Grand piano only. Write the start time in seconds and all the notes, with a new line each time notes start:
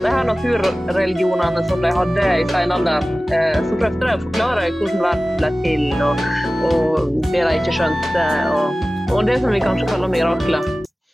Already playing: F#3 B3 E4 A4
0.63 F#3 B3 E4 A4
2.22 F#3 B3 E4 A4
2.74 F#3 B3 E4 A4
3.01 F#5
3.27 A5
3.54 F#3 B3 E4 A4
5.91 F#3 B3 E4 A4
6.44 F#3 B3 E4 A4
7.49 F#3 B3 E4 A4
8.29 F#3 B3 E4 A4
9.60 F#3 B3 E4 A4
10.13 F#3 B3 E4 A4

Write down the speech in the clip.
De her naturreligionene som de hadde i steinalderen. Eh, så prøvde de å forklare hvordan verden ble til, og, og det de ikke skjønte. Og, og, det som vi kanskje kaller mirakler.